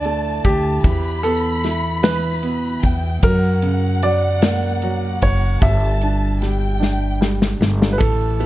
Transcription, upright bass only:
Already playing: D2
0.45 D2
0.84 E2
2.83 E2
3.23 F#2
5.22 F#1
5.62 G1
7.61 G1
8.01 A1

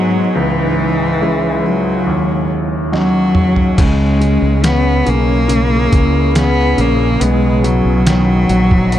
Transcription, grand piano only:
Already playing: G#2 G#3 B3 D#4
0.35 C#2
1.21 G#3 C#4 E4
2.07 D#2
2.92 F#3 C#4 D#4
3.78 C#3
4.21 C#3
4.63 C#3
5.06 C#3
5.48 C#3
5.92 C#3
6.35 C#3
6.78 C#3
7.20 B3
7.63 F#3
8.06 D#3
8.50 F#3

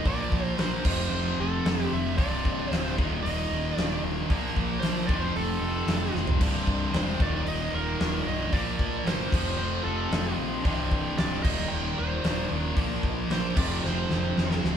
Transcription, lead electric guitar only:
0.07 D5
0.60 C5
1.15 C5
1.41 A4
1.83 G4
1.93 E5
2.18 D5
2.73 C5
3.23 D#5
3.75 D5
4.80 C5
5.07 D5
5.20 C5
5.36 A4
6.96 C5
7.22 D5
7.48 D#5
7.75 A#4
8.27 D#5
8.53 D5
9.07 C5
9.58 C5
9.84 A4
11.19 D5
11.43 D#5
11.68 G5
11.99 C5
13.32 C5
13.57 D5
13.84 C5

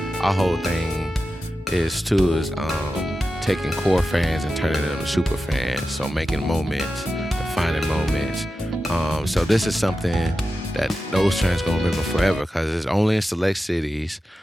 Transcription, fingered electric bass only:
Already playing: A1
0.39 A1
0.65 A1
0.90 A1
1.16 A1
1.42 A1
1.67 A1
1.93 A1
2.18 F#1
2.44 F#1
2.69 F#1
2.95 F#1
3.21 F#1
3.46 F#1
3.72 F#1
3.98 F#1
4.23 C#2
4.49 C#2
4.75 C#2
5.00 C#2
5.26 C#2
5.52 C#2
5.77 C#2
6.03 C#2
6.29 B1
6.55 B1
6.80 B1
7.06 B1
7.31 B1
7.57 B1
7.83 B1
8.08 A1
8.60 A1
8.85 A1
9.11 A1
9.37 A1
9.62 A1
9.88 A1
10.13 A1
10.39 G#1
10.65 G#1
11.16 G#1
11.42 G#1
11.67 G#1
11.93 B1
12.19 F#1

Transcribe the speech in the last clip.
our whole thing is too is um, taking core fans and turning them to super fans. So making moments, defining moments. Um, so this is something that those fans gonna remember forever because it's only in select cities.